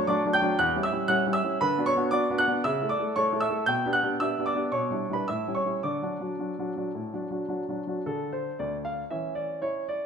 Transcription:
0.07 0.20 F#3 medium
0.07 0.20 A3 medium
0.07 0.21 D4 medium
0.07 0.32 D5 medium
0.07 0.23 D6 medium
0.26 0.38 F#3 soft
0.26 0.38 A3 soft
0.26 0.38 D4 medium
0.33 0.58 G5 medium
0.33 0.59 G6 medium
0.42 0.54 F#3 medium
0.42 0.54 A3 soft
0.42 0.55 D4 medium
0.59 0.75 E2 medium
0.59 0.83 F#5 medium
0.59 0.74 F#6 medium
0.75 0.88 G3 soft
0.75 0.88 C#4 soft
0.75 0.88 E4 soft
0.83 1.09 E5 medium
0.83 1.09 E6 medium
0.92 1.05 G3 soft
0.92 1.04 C#4 soft
0.92 1.05 E4 soft
1.08 1.21 G3 soft
1.08 1.22 C#4 soft
1.08 1.22 E4 medium
1.08 1.33 F#5 medium
1.08 1.32 F#6 medium
1.26 1.39 G3 soft
1.26 1.39 C#4 soft
1.26 1.39 E4 soft
1.33 1.59 E5 medium
1.33 1.49 E6 medium
1.44 1.56 G3 soft
1.44 1.57 C#4 soft
1.44 1.57 E4 soft
1.61 1.78 D3 medium
1.61 1.86 B4 medium
1.61 1.87 B5 medium
1.78 1.91 B3 soft
1.78 1.91 D4 soft
1.78 1.91 F#4 medium
1.86 2.11 C#5 medium
1.86 2.02 C#6 medium
1.96 2.08 B3 soft
1.96 2.09 D4 soft
1.96 2.09 F#4 medium
2.11 2.25 B3 soft
2.11 2.25 D4 soft
2.11 2.25 F#4 medium
2.11 2.37 D5 medium
2.11 2.27 D6 medium
2.30 2.43 B3 medium
2.30 2.42 D4 soft
2.30 2.43 F#4 medium
2.38 2.64 F#5 medium
2.38 2.64 F#6 loud
2.48 2.60 B3 soft
2.48 2.60 D4 soft
2.48 2.60 F#4 soft
2.64 2.81 C#3 medium
2.64 2.89 E5 medium
2.64 2.88 E6 medium
2.81 2.94 A3 soft
2.81 2.94 E4 soft
2.81 2.94 A4 soft
2.89 3.14 D5 medium
2.89 3.05 D6 medium
2.99 3.11 A3 soft
2.99 3.12 E4 soft
2.99 3.12 A4 soft
3.16 3.29 A3 soft
3.16 3.29 E4 soft
3.16 3.29 A4 soft
3.16 3.40 C#5 medium
3.16 3.42 C#6 medium
3.32 3.45 A3 soft
3.32 3.45 E4 soft
3.32 3.46 A4 soft
3.40 3.66 E5 medium
3.40 3.67 E6 medium
3.49 3.62 A3 soft
3.49 3.63 E4 soft
3.49 3.63 A4 soft
3.66 3.84 B2 medium
3.66 3.92 G5 medium
3.66 3.90 G6 medium
3.86 3.98 B3 soft
3.86 3.98 D4 soft
3.86 3.98 G4 soft
3.93 4.18 F#5 medium
3.93 4.19 F#6 medium
4.03 4.15 B3 soft
4.03 4.15 D4 soft
4.03 4.15 G4 soft
4.20 4.33 B3 soft
4.20 4.33 D4 soft
4.20 4.33 G4 soft
4.20 4.45 E5 medium
4.20 4.44 E6 medium
4.39 4.51 B3 soft
4.39 4.51 D4 soft
4.39 4.51 G4 soft
4.46 4.71 D5 medium
4.46 4.72 D6 medium
4.55 4.68 B3 soft
4.55 4.68 D4 soft
4.55 4.68 G4 soft
4.72 4.90 B2 soft
4.72 5.10 C#5 medium
4.72 5.09 C#6 medium
4.91 5.04 G3 soft
4.91 5.04 D4 soft
4.91 5.04 E4 soft
5.10 5.23 G3 soft
5.10 5.23 D4 soft
5.10 5.23 E4 soft
5.10 5.27 B5 medium
5.15 5.27 B4 soft
5.28 5.46 A2 soft
5.28 5.54 E5 medium
5.28 5.53 E6 medium
5.48 5.61 G3 soft
5.48 5.60 C#4 soft
5.48 5.61 E4 soft
5.55 5.82 C#5 medium
5.55 5.72 C#6 medium
5.65 5.78 G3 soft
5.65 5.79 C#4 soft
5.65 5.79 E4 soft
5.83 6.02 D3 soft
5.83 7.75 D5 soft
5.83 7.78 D6 medium
6.02 6.16 F#3 soft
6.02 6.16 D4 soft
6.02 6.16 F#4 soft
6.20 6.34 F#3 soft
6.20 6.34 D4 soft
6.20 6.34 F#4 soft
6.39 6.53 F#3 soft
6.39 6.53 D4 soft
6.39 6.53 F#4 soft
6.59 6.72 F#3 soft
6.59 6.72 D4 soft
6.59 6.72 F#4 soft
6.76 6.90 F#3 soft
6.76 6.91 D4 soft
6.76 6.91 F#4 soft
6.95 7.13 A2 soft
7.13 7.27 F#3 soft
7.13 7.27 D4 soft
7.13 7.27 F#4 soft
7.31 7.44 F#3 soft
7.31 7.44 D4 soft
7.31 7.45 F#4 soft
7.49 7.62 F#3 soft
7.49 7.62 D4 soft
7.49 7.63 F#4 soft
7.69 7.82 F#3 soft
7.69 7.83 D4 soft
7.69 7.83 F#4 soft
7.87 8.00 F#3 soft
7.87 8.01 D4 soft
7.87 8.02 F#4 soft
8.06 8.49 D3 soft
8.06 9.08 D4 soft
8.06 8.33 A4 medium
8.33 8.57 C5 medium
8.59 9.01 D2 soft
8.59 8.75 D5 medium
8.85 9.01 F5 medium
9.10 9.53 E3 soft
9.10 10.06 C#4 soft
9.10 9.34 E5 medium
9.35 9.62 D5 medium
9.62 10.05 E4 soft
9.62 9.86 C#5 medium
9.88 10.06 D5 medium

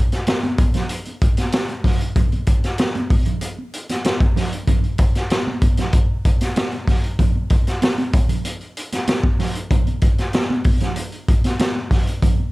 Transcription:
0.12 snare soft
0.12 closed hi-hat soft
0.27 snare loud
0.27 closed hi-hat medium
0.27 muted conga soft
0.27 high conga medium
0.43 closed hi-hat soft
0.43 muted conga soft
0.43 high conga medium
0.58 kick loud
0.58 closed hi-hat medium
0.74 snare soft
0.74 closed hi-hat medium
0.74 low conga medium
0.89 closed hi-hat medium
1.05 closed hi-hat soft
1.05 muted conga soft
1.21 kick loud
1.21 closed hi-hat medium
1.37 snare soft
1.37 closed hi-hat medium
1.37 high conga medium
1.52 snare loud
1.52 closed hi-hat loud
1.52 high conga medium
1.68 closed hi-hat soft
1.68 muted conga soft
1.84 kick medium
1.84 snare soft
1.84 open hi-hat medium
1.84 low conga medium
2.01 closed hi-hat medium
2.16 kick loud
2.16 closed hi-hat medium
2.16 muted conga soft
2.16 low conga medium
2.32 closed hi-hat soft
2.32 muted conga soft
2.47 kick medium
2.47 closed hi-hat medium
2.64 snare soft
2.64 closed hi-hat soft
2.78 snare loud
2.78 closed hi-hat loud
2.78 muted conga soft
2.78 high conga medium
2.95 closed hi-hat soft
2.95 high conga medium
3.10 kick loud
3.10 open hi-hat medium
3.26 closed hi-hat medium
3.26 low conga medium
3.41 closed hi-hat medium
3.41 muted conga soft
3.58 muted conga soft
3.73 closed hi-hat medium
3.89 snare soft
3.89 closed hi-hat medium
3.89 high conga medium
4.04 snare loud
4.04 closed hi-hat loud
4.04 high conga medium
4.20 kick loud
4.20 closed hi-hat soft
4.20 muted conga soft
4.36 snare soft
4.36 open hi-hat medium
4.36 low conga medium
4.52 closed hi-hat medium
4.67 kick loud
4.67 closed hi-hat medium
4.67 muted conga soft
4.67 low conga loud
4.84 closed hi-hat soft
4.98 kick loud
4.98 closed hi-hat medium
5.15 snare soft
5.15 closed hi-hat soft
5.30 snare loud
5.30 closed hi-hat loud
5.30 muted conga soft
5.30 high conga medium
5.47 muted conga soft
5.47 high conga medium
5.62 kick loud
5.62 closed hi-hat medium
5.77 snare soft
5.77 closed hi-hat medium
5.77 low conga medium
5.93 kick loud
5.93 closed hi-hat medium
6.25 kick medium
6.25 closed hi-hat medium
6.41 snare soft
6.41 closed hi-hat medium
6.41 high conga soft
6.56 snare loud
6.56 closed hi-hat medium
6.56 muted conga soft
6.56 high conga medium
6.72 closed hi-hat soft
6.88 kick medium
6.88 snare soft
6.88 open hi-hat medium
6.88 low conga medium
7.04 closed hi-hat medium
7.19 kick loud
7.19 closed hi-hat medium
7.19 muted conga soft
7.19 low conga medium
7.36 muted conga soft
7.50 kick loud
7.50 closed hi-hat medium
7.67 snare soft
7.67 closed hi-hat medium
7.82 snare loud
7.82 closed hi-hat loud
7.82 muted conga soft
7.82 high conga medium
7.98 closed hi-hat soft
7.98 muted conga soft
7.98 high conga medium
8.13 kick loud
8.13 closed hi-hat medium
8.29 closed hi-hat medium
8.29 low conga medium
8.45 closed hi-hat medium
8.45 muted conga soft
8.61 closed hi-hat soft
8.77 closed hi-hat medium
8.92 snare soft
8.92 closed hi-hat medium
8.92 high conga medium
9.07 snare loud
9.07 closed hi-hat loud
9.07 muted conga soft
9.07 high conga medium
9.24 kick loud
9.24 muted conga soft
9.39 snare soft
9.39 open hi-hat medium
9.39 low conga medium
9.55 closed hi-hat medium
9.71 kick loud
9.71 closed hi-hat medium
9.71 muted conga soft
9.71 low conga medium
9.87 closed hi-hat soft
9.87 muted conga soft
10.01 kick loud
10.01 closed hi-hat medium
10.18 snare soft
10.18 closed hi-hat soft
10.33 snare loud
10.33 closed hi-hat medium
10.33 high conga medium
10.50 muted conga soft
10.50 high conga medium
10.64 kick loud
10.64 open hi-hat medium
10.80 snare soft
10.80 closed hi-hat medium
10.80 low conga medium
10.96 closed hi-hat medium
10.96 muted conga soft
11.12 closed hi-hat soft
11.28 kick loud
11.28 closed hi-hat medium
11.44 snare soft
11.44 closed hi-hat medium
11.44 high conga medium
11.59 snare loud
11.59 closed hi-hat loud
11.59 muted conga soft
11.59 high conga medium
11.75 muted conga soft
11.91 kick medium
11.91 snare soft
11.91 open hi-hat medium
11.91 low conga medium
12.07 closed hi-hat medium
12.22 kick loud
12.22 closed hi-hat medium
12.22 muted conga soft
12.22 low conga medium
12.39 muted conga soft

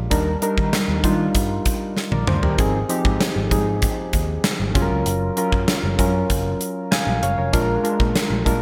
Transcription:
0.00 0.13 G#3 medium
0.00 0.11 D4 medium
0.00 0.13 F4 medium
0.00 0.13 G4 medium
0.10 0.34 D#2 loud
0.10 0.30 G3 medium
0.10 0.30 D4 medium
0.10 0.30 D#4 medium
0.10 0.30 A#4 medium
0.10 kick loud
0.10 closed hi-hat medium
0.42 0.80 G3 medium
0.42 0.80 D4 medium
0.42 0.80 D#4 medium
0.42 0.81 A#4 medium
0.42 closed hi-hat medium
0.57 0.69 D#3 medium
0.57 kick medium
0.73 snare medium
0.73 closed hi-hat medium
0.88 1.00 D#2 medium
1.03 1.27 D#3 medium
1.03 1.80 G3 medium
1.03 1.80 D4 medium
1.03 1.80 D#4 medium
1.03 1.80 F4 medium
1.03 kick medium
1.03 closed hi-hat medium
1.35 1.58 G2 medium
1.35 kick medium
1.35 closed hi-hat medium
1.65 kick medium
1.65 closed hi-hat medium
1.97 snare soft
2.12 2.24 A#1 medium
2.12 2.27 A#4 soft
2.12 2.27 D5 medium
2.12 high tom medium
2.27 2.39 D2 medium
2.27 2.42 C5 medium
2.27 mid tom medium
2.42 2.55 D#2 medium
2.42 2.73 G4 soft
2.42 2.72 A#4 medium
2.42 floor tom medium
2.58 2.82 G#1 medium
2.58 2.78 F3 medium
2.58 2.78 C4 medium
2.58 2.78 D#4 medium
2.58 2.78 G#4 medium
2.58 kick loud
2.58 closed hi-hat medium
2.89 3.27 F3 medium
2.89 3.28 C4 medium
2.89 3.28 D#4 medium
2.89 3.28 G4 medium
2.89 closed hi-hat medium
3.05 3.16 G#2 medium
3.05 kick medium
3.21 snare medium
3.21 closed hi-hat medium
3.36 3.48 G#1 medium
3.51 3.86 G#2 medium
3.51 4.27 F3 medium
3.51 4.27 C4 medium
3.51 4.28 D#4 medium
3.51 4.28 G#4 medium
3.51 kick medium
3.51 closed hi-hat medium
3.82 kick medium
3.82 closed hi-hat medium
4.13 4.36 D#2 medium
4.13 kick medium
4.13 closed hi-hat medium
4.44 snare loud
4.44 closed hi-hat medium
4.60 4.71 G#1 medium
4.74 4.87 F#1 medium
4.74 5.24 F#3 medium
4.74 5.24 C#4 medium
4.74 5.25 F4 medium
4.74 4.82 G#4 medium
4.74 kick loud
4.74 closed hi-hat medium
4.82 5.28 A#4 medium
4.91 5.02 C#2 medium
5.06 5.29 F#1 medium
5.06 closed hi-hat medium
5.37 5.75 F#3 medium
5.37 5.75 C#4 medium
5.37 5.75 F4 medium
5.37 5.75 A#4 medium
5.37 closed hi-hat medium
5.52 5.64 F#2 medium
5.52 kick medium
5.68 snare loud
5.68 closed hi-hat medium
5.83 5.95 F#1 medium
5.98 6.22 F#2 medium
5.98 6.75 F#3 medium
5.98 6.75 C#4 medium
5.98 6.75 F4 medium
5.98 6.75 A#4 medium
5.98 kick medium
5.98 closed hi-hat medium
6.30 6.53 F#1 medium
6.30 kick medium
6.30 closed hi-hat medium
6.61 closed hi-hat medium
6.91 7.21 F5 medium
6.91 7.21 G#5 medium
6.91 snare loud
6.91 closed hi-hat medium
7.07 7.19 A#1 medium
7.22 7.34 F#1 medium
7.22 7.37 C#5 medium
7.22 7.37 F5 medium
7.22 closed hi-hat medium
7.38 7.50 F1 medium
7.38 7.53 A#4 soft
7.38 7.67 C#5 medium
7.52 7.77 A#1 medium
7.52 7.72 G#3 medium
7.52 7.72 D4 medium
7.52 7.72 F4 medium
7.52 7.73 A#4 medium
7.52 kick loud
7.52 closed hi-hat medium
7.83 8.22 G#3 medium
7.83 8.22 D4 medium
7.83 8.22 F4 medium
7.83 8.23 A#4 medium
7.83 closed hi-hat medium
8.00 8.12 A#2 medium
8.00 kick medium
8.16 snare medium
8.16 closed hi-hat medium
8.30 8.42 A#1 medium
8.45 8.62 A#2 medium
8.45 8.62 G#3 medium
8.45 8.62 D4 medium
8.45 8.62 F4 medium
8.45 8.62 A#4 medium
8.45 kick medium
8.45 closed hi-hat medium

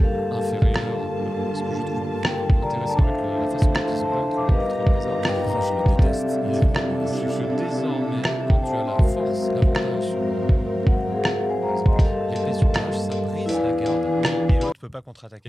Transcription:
0.00 2.96 G2 medium
0.00 4.45 D3 medium
0.00 2.94 G3 medium
0.00 2.96 A#3 medium
0.00 2.96 F4 medium
0.00 2.95 G4 medium
0.00 2.21 A4 medium
0.00 2.22 A#4 medium
0.00 2.96 A5 medium
0.04 2.23 F5 medium
0.62 kick medium
0.74 finger snap medium
0.74 cross-stick medium
2.23 2.60 A#4 medium
2.23 2.60 G5 medium
2.23 finger snap medium
2.23 cross-stick loud
2.50 kick medium
2.62 2.86 D5 medium
2.62 2.85 A#5 medium
2.87 3.23 A5 medium
2.96 4.48 D2 medium
2.96 4.48 E3 medium
2.96 4.48 F3 medium
2.96 4.45 D4 medium
2.96 3.72 A4 medium
2.96 4.48 C5 medium
2.96 3.73 C5 medium
2.96 kick loud
3.02 3.74 E5 medium
3.02 3.74 F5 medium
3.62 kick medium
3.75 3.98 A4 medium
3.75 3.98 F5 medium
3.75 finger snap medium
3.75 cross-stick loud
4.00 4.12 C5 medium
4.00 4.12 A5 medium
4.12 4.35 C6 medium
4.37 4.53 F5 medium
4.37 4.72 D6 medium
4.45 5.94 G3 medium
4.45 8.95 G3 medium
4.45 5.98 B3 medium
4.45 5.98 F4 medium
4.45 5.95 G4 medium
4.45 5.22 A#4 medium
4.45 kick medium
4.50 5.98 G2 medium
4.50 5.98 D#4 medium
4.50 5.23 B4 medium
4.50 5.24 D#5 medium
4.50 5.98 A#5 medium
4.54 5.25 F5 medium
4.87 kick medium
5.23 5.48 B4 soft
5.23 5.48 G5 medium
5.23 finger snap medium
5.23 cross-stick loud
5.49 5.61 A#5 medium
5.63 5.86 B4 medium
5.63 5.86 G5 medium
5.86 6.23 F5 medium
5.86 kick medium
5.95 8.93 C4 medium
5.95 8.19 G4 medium
5.95 8.20 A4 medium
5.95 kick loud
6.00 8.96 C3 medium
6.00 8.97 D4 medium
6.00 8.97 E4 medium
6.00 8.97 A4 medium
6.00 8.21 D5 medium
6.00 8.22 E5 medium
6.62 kick medium
6.75 finger snap medium
6.75 cross-stick loud
8.24 8.49 G4 medium
8.24 8.49 E5 medium
8.24 finger snap medium
8.24 cross-stick loud
8.50 8.62 G5 medium
8.50 kick medium
8.62 8.86 C5 medium
8.62 8.86 A5 medium
8.87 9.23 E5 medium
8.87 9.22 C6 medium
8.96 11.96 G#2 medium
8.96 11.94 G#3 medium
8.96 11.96 C4 medium
8.96 11.95 F#4 medium
8.96 kick loud
9.00 11.97 F#3 medium
9.00 11.97 A#4 medium
9.00 10.83 A#4 medium
9.00 10.84 C5 medium
9.04 10.85 F5 medium
9.62 kick medium
9.75 finger snap medium
9.75 cross-stick medium
10.49 kick medium
10.87 11.11 A#4 medium
10.87 11.11 F#5 medium
10.87 kick medium
11.12 11.48 G#4 medium
11.12 11.47 F5 medium
11.24 finger snap medium
11.24 cross-stick loud
11.50 11.62 C5 medium
11.50 11.62 G#5 medium
11.63 11.86 A#5 medium
11.86 12.23 D#5 medium
11.86 12.23 C6 medium
11.86 kick medium
11.96 13.48 G2 medium
11.96 13.45 G3 medium
11.96 13.47 G3 medium
11.96 13.48 A#3 medium
11.96 13.46 G4 medium
11.96 13.48 A5 medium
11.96 kick loud
11.96 closed hi-hat medium
12.00 13.47 A4 medium
12.00 13.48 A#4 medium
12.00 13.49 F5 medium
12.36 closed hi-hat medium
12.62 kick medium
12.74 finger snap medium
12.74 cross-stick loud
12.74 closed hi-hat medium
13.12 closed hi-hat medium
13.46 14.72 E2 medium
13.46 14.72 E3 medium
13.46 14.72 D4 medium
13.46 14.72 E4 medium
13.46 14.72 G#4 medium
13.46 13.85 B4 medium
13.46 closed hi-hat medium
13.50 13.86 D5 medium
13.50 13.87 F5 medium
13.50 13.88 G#5 medium
13.86 closed hi-hat medium
14.23 finger snap medium
14.23 cross-stick loud
14.23 closed hi-hat medium
14.49 14.62 B4 medium
14.49 14.62 G#5 medium
14.49 kick medium
14.61 14.72 D5 medium
14.61 14.72 B5 medium
14.61 closed hi-hat medium

